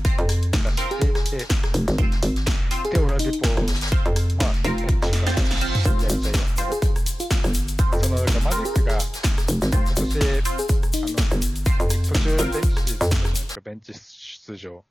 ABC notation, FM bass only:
X:1
M:4/4
L:1/16
Q:"Swing 16ths" 1/4=124
K:Fm
V:1 name="FM bass" clef=bass
G,,, F,,3 F,,,2 z8 F,,, A,,, | F,,,2 A,,,3 z8 G,,,3- | G,,, F,,3 F,,,2 F,,,3 F,,3 A,,,3 z | F,,,2 A,,,3 z8 G,,,3- |
G,,, F,,3 F,,,2 z8 F,,, A,,, | F,,,2 A,,,3 z8 G,,,3- | G,,, F,,3 F,,,2 A,,, z4 F,,3 z2 |]